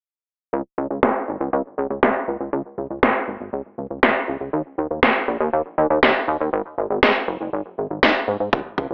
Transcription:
0.53 0.62 C#2 medium
0.78 0.87 C#2 medium
0.90 0.99 C#2 medium
1.03 1.12 C#2 medium
1.03 snare loud
1.28 1.37 G#1 medium
1.40 1.49 C#2 medium
1.53 1.62 C#2 loud
1.78 1.87 C#2 medium
1.90 1.99 C#2 medium
2.03 2.12 C#2 loud
2.03 snare loud
2.28 2.37 C#2 medium
2.40 2.49 C#2 medium
2.53 2.62 C#2 loud
2.78 2.87 C#2 medium
2.90 2.99 C#2 medium
3.03 3.12 G#1 medium
3.03 snare loud
3.28 3.37 G#1 medium
3.40 3.49 G#1 medium
3.53 3.62 C#2 loud
3.78 3.87 C#2 medium
3.90 3.99 C#2 medium
4.03 4.12 C#2 loud
4.03 snare loud
4.28 4.37 C#2 medium
4.41 4.49 C#2 medium
4.53 4.62 D#2 loud
4.78 4.87 D#2 medium
4.91 4.99 D#2 medium
5.03 5.12 D#2 medium
5.03 snare loud
5.28 5.37 A#1 medium
5.40 5.49 D#2 medium
5.53 5.62 D#2 loud
5.78 5.87 D#2 medium
5.90 5.99 D#2 medium
6.03 6.12 D#2 loud
6.03 snare loud
6.28 6.37 D#2 medium
6.40 6.49 D#2 medium
6.53 6.62 G#1 loud
6.78 6.87 G#1 medium
6.90 6.99 G#1 medium
7.03 7.12 G#2 loud
7.03 snare loud
7.28 7.37 F#1 medium
7.41 7.49 F#1 medium
7.53 7.62 G#1 medium
7.78 7.87 G#1 medium
7.90 7.99 G#1 medium
8.03 8.12 G#2 loud
8.03 snare loud
8.28 8.37 G#2 medium
8.40 8.49 G#2 medium
8.53 8.62 C#2 loud
8.53 kick loud
8.78 8.87 C#2 medium
8.78 kick medium
8.91 8.94 C#2 medium

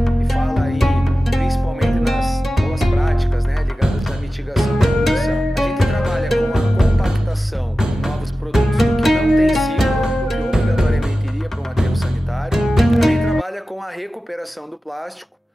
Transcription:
0.00 0.44 F1 medium
0.00 0.29 A#3 medium
0.07 darbuka tek medium
0.07 frame drum medium
0.19 darbuka ka soft
0.30 0.82 C4 medium
0.44 darbuka ka soft
0.56 0.77 F1 medium
0.56 darbuka dum medium
0.56 frame drum medium
0.81 1.65 F1 medium
0.81 1.25 C#4 medium
0.81 frame drum medium
0.81 darbuka dum medium
0.95 darbuka ka soft
1.07 darbuka tek medium
1.07 frame drum medium
1.19 darbuka ka soft
1.26 1.32 A#3 medium
1.32 1.82 C4 medium
1.81 2.45 F1 medium
1.81 2.08 A#3 medium
1.81 darbuka dum medium
1.81 frame drum medium
1.95 darbuka ka soft
2.06 2.44 C4 medium
2.06 darbuka tek medium
2.06 frame drum medium
2.32 darbuka ka soft
2.45 2.57 C#4 medium
2.45 darbuka ka soft
2.57 2.78 F1 medium
2.57 2.80 D#4 medium
2.57 frame drum medium
2.57 darbuka dum medium
2.81 3.66 F1 medium
2.81 3.52 F4 medium
2.81 frame drum medium
2.81 darbuka dum medium
3.07 darbuka tek medium
3.20 darbuka ka soft
3.32 darbuka tek soft
3.45 darbuka ka medium
3.57 darbuka tek medium
3.70 darbuka ka medium
3.81 4.44 F1 medium
3.81 riq medium
3.81 darbuka dum medium
3.81 frame drum loud
4.06 riq medium
4.06 darbuka tek medium
4.06 frame drum medium
4.56 4.77 C2 medium
4.56 4.83 G#3 medium
4.56 4.84 G#4 medium
4.56 riq medium
4.56 frame drum loud
4.56 darbuka dum medium
4.81 5.65 F1 medium
4.81 5.08 A#3 medium
4.81 5.08 A#4 medium
4.81 riq medium
4.81 darbuka dum loud
4.81 frame drum loud
5.06 5.56 D#4 loud
5.06 5.58 D#5 medium
5.06 riq medium
5.06 frame drum medium
5.31 riq soft
5.55 5.82 C#4 medium
5.55 5.74 C#5 medium
5.55 darbuka ka soft
5.68 darbuka ka soft
5.74 5.84 C#5 medium
5.80 6.43 F1 medium
5.80 6.31 C4 medium
5.80 6.33 C5 medium
5.80 riq medium
5.80 darbuka dum medium
5.80 frame drum medium
6.05 riq medium
6.05 darbuka tek medium
6.05 frame drum medium
6.31 7.01 A#3 medium
6.31 7.05 A#4 medium
6.54 6.76 G#1 medium
6.54 riq medium
6.54 darbuka dum medium
6.54 frame drum medium
6.79 7.01 F1 loud
6.79 riq medium
6.79 darbuka dum medium
6.79 frame drum loud
7.04 7.47 G#1 medium
7.04 riq medium
7.04 darbuka tek medium
7.04 frame drum medium
7.30 riq soft
7.54 7.76 F1 medium
7.54 darbuka ka soft
7.67 darbuka ka soft
7.79 8.42 F1 medium
7.79 riq medium
7.79 darbuka dum medium
7.79 frame drum medium
8.04 riq medium
8.04 darbuka tek medium
8.04 frame drum medium
8.54 8.75 C2 loud
8.54 8.79 G#3 medium
8.54 8.80 G#4 medium
8.54 riq medium
8.54 darbuka dum medium
8.54 frame drum loud
8.78 9.62 F1 loud
8.78 9.05 A#3 medium
8.78 9.06 A#4 medium
8.78 riq medium
8.78 darbuka dum medium
8.78 frame drum medium
9.03 9.48 D#4 loud
9.03 9.09 F5 medium
9.03 riq medium
9.03 darbuka tek medium
9.03 frame drum medium
9.08 9.27 D#5 medium
9.28 9.54 D#5 medium
9.28 riq soft
9.49 9.54 D#4 medium
9.53 9.80 C#4 medium
9.53 9.71 C#5 medium
9.53 darbuka ka soft
9.66 darbuka ka soft
9.71 9.79 C#5 medium
9.78 10.41 F1 medium
9.78 10.30 C4 loud
9.78 10.28 C5 medium
9.78 riq medium
9.78 darbuka dum medium
9.78 frame drum loud
10.03 riq soft
10.03 darbuka tek medium
10.03 frame drum medium
10.16 darbuka ka soft
10.27 11.00 A#3 medium
10.27 11.02 A#4 medium
10.41 riq soft
10.41 darbuka ka soft
10.53 10.74 G#1 medium
10.53 riq medium
10.53 darbuka dum medium
10.53 frame drum loud
10.78 10.99 F1 medium
10.78 riq medium
10.78 darbuka dum medium
10.78 frame drum loud
10.90 darbuka ka soft
11.02 11.45 G#1 medium
11.02 riq soft
11.02 darbuka tek medium
11.02 frame drum medium
11.15 riq soft
11.15 darbuka ka soft
11.27 riq soft
11.27 darbuka tek medium
11.41 darbuka ka medium
11.52 11.73 F1 medium
11.52 riq soft
11.52 darbuka tek medium
11.65 darbuka ka medium
11.77 12.40 F1 medium
11.77 riq medium
11.77 darbuka dum medium
11.77 frame drum medium
12.02 riq medium
12.02 darbuka tek medium
12.02 frame drum medium
12.52 12.73 C2 medium
12.52 12.76 G#3 medium
12.52 12.79 G#4 medium
12.52 riq medium
12.52 darbuka dum medium
12.52 frame drum loud
12.77 13.42 F1 loud
12.77 13.03 A#3 medium
12.77 12.97 A#4 medium
12.77 riq medium
12.77 darbuka dum medium
12.77 frame drum loud
12.96 13.03 F5 medium
13.01 13.42 D#4 loud
13.01 13.42 D#5 medium
13.01 riq soft
13.01 darbuka tek medium
13.01 frame drum medium
13.27 riq soft

